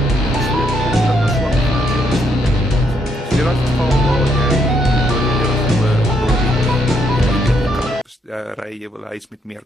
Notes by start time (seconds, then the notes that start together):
0.10 B0 B1, kick, ride
0.34 A5, ride
0.54 B5
0.68 ride
0.73 A5
0.93 A1 A2 F#5, snare, ride
1.13 F5
1.28 B0 B1, ride
1.33 E5
1.52 B0 B1 D5, kick, ride
1.87 ride
2.11 snare, ride
2.46 G1 G2, kick, ride
2.71 B0 B1, kick, ride
3.06 ride
3.31 B0 B1, snare, ride
3.66 ride
3.91 C#1 C#2 A4, kick, ride
4.08 B4
4.26 D5, ride
4.50 E5, snare, ride
4.69 F#5
4.85 B0 B1, kick, ride
5.09 D5, ride
5.44 ride
5.69 A1 A2, snare, ride
6.04 B0 B1, ride
6.10 A4
6.28 B0 B1 F#4, kick, crash
6.51 A4
6.63 ride
6.69 B4
6.88 A4, snare, ride
7.09 B4
7.23 G1 G2, kick, ride
7.29 D5
7.47 B0 B1 B4, kick, ride
7.67 D5
7.82 ride
7.86 E5